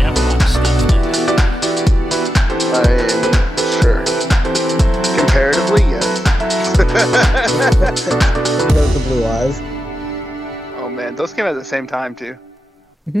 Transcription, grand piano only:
Already playing: B2 D4 F#4 A4 B4
0.16 B2 D4 F#4 A4 B4
0.55 B2 D4 F#4 A4 D5
0.89 E3 E4 F#4 G4 D5
1.28 E3 E4 F#4 G4 D5
1.62 E3 E4 F#4 G4 D5
2.11 E3 E4 F#4 G4 B4
2.50 E3 C4 G4 A4 C5
2.84 E3 C4 G4 A4 B4
3.23 E3 C4 G4 A4 B4
3.57 E3 C4 G4 A4 B4
4.06 E3 C4 G4 A4 B4
4.45 E3 C4 G4 A4 C5
4.79 F#3 E4 F#4 A4 C5
5.18 F#3 E4 F#4 A4 C5
5.52 F#3 E4 F#4 A4 C5
6.01 F#3 E4 F#4 A4 B4
6.40 F#3 E4 F#4 A4 E5
6.74 B2 D4 F#4 A4 B4
7.13 B2 D4 F#4 A4 B4
7.47 B2 D4 F#4 A4 B4
8.11 B2 D4 F#4 A4 D5
8.35 B2 D4 F#4 A4 D5
8.59 E3 D4 F#4 A4 B4
8.70 D5

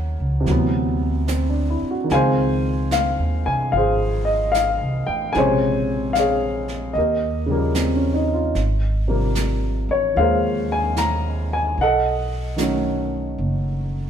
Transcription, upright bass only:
Already playing: D#2
0.20 C#2
0.46 D2
1.82 muted upright bass stroke
2.10 C#2
3.19 D#2
3.46 C2
3.73 G#1
4.81 C2
5.08 A1
5.35 A#1
6.95 D#2
8.55 G#1
9.89 A1
10.16 D#2
11.78 B1
13.38 F#1

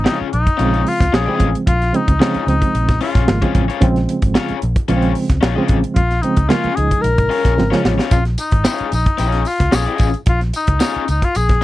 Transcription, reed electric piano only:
Already playing: C#3 F3 G#3 C4
0.59 C3 F3 G#3 C4
0.65 C#3
1.27 C#3 F3 G#3 C4
1.93 C#3 F3 G#3 C4
2.20 C#3 F3 G#3 C4
2.47 C#3 F3 G#3 C4
3.27 C#3 F3 G#3 A#3
3.42 C#3 F3 G#3 C4
3.81 C#3 F3 G#3 C4
4.88 C#3 F3 G#3 B3
4.97 C4
5.56 C#3 F3 G#3 C4
6.23 C#3 F3 G#3 C4
6.49 C#3 F3 G#3 A#3
6.77 C#3 F3 G#3 D#4
7.57 C#3 F3 G#3 C4
7.71 C#3 F3 G#3 C#4

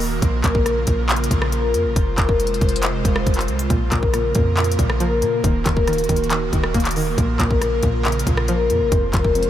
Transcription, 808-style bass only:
Already playing: D#1
0.22 A#1
0.44 A#1
0.88 A#1
1.31 A#1
1.74 F2
1.85 A#1
1.96 F1
2.18 F1
2.61 F1
3.05 F1
3.27 F1
3.48 C2
3.70 A#1
3.92 A#1
4.35 F2
4.79 A#1
5.22 A#2
5.44 D#1
5.66 D#1
6.09 D#1
6.53 D#1
6.74 D#1
7.18 A#1
7.40 A#1
7.83 A#1
8.27 A#1
8.70 F2
8.81 A#1
8.92 F1
9.14 F1

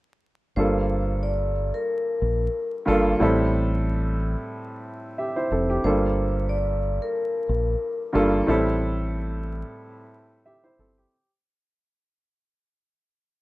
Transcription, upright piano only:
0.56 G2 G3 A#3 F4 A4
2.85 G2 G3 A#3 F4 A4
3.20 A2 G3 C4 E4 A4
5.18 G4 E5
5.36 E4 C5
5.52 C4 A4
5.70 G4
5.84 G2 G3 A#3 F4 A4
8.13 G2 G3 A#3 F4 A4
8.47 A2 G3 C4 E4 A4
10.46 G4 E5
10.64 E4 C5
10.80 C4 A4
10.98 G4

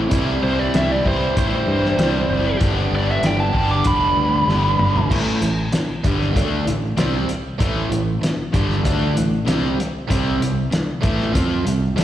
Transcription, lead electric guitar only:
0.43 C5
0.59 D5
0.76 E5
0.92 D5
1.08 C5
1.39 C5
2.96 D5
3.11 E5
3.26 G5
3.40 A5
3.71 D6
3.87 B5

